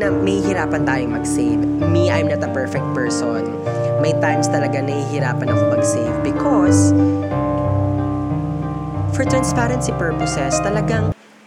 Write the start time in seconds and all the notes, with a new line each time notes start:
Already playing: D2 A#4
0.10 A2
0.44 D4 F#4 A4
0.78 D3
1.10 D4 F#4
1.47 A2
1.81 G2 D5
2.13 G3
2.46 A#3 G4
2.75 D3 C5
3.05 A#3 G4 A#4
3.36 G3
3.66 A#2 D5
3.98 D3
4.29 A#3 G4 G5
4.60 A#3
4.90 A#3 G4
5.18 D3
5.47 G#2 D5
5.77 C4 G#4
6.06 D2
6.36 D4 A4 C5
6.66 G2 B4
6.98 D4 G4
7.22 D5
7.31 C2 C5
7.64 G2
7.98 C4 G4
8.30 D#3
8.62 C4 G4
8.94 G2
9.26 C2 C5
9.47 D#3
9.70 C4
9.91 G4
10.11 D#4
10.21 F5
10.32 G4
10.52 C4 D#5
10.73 D#3
10.93 G2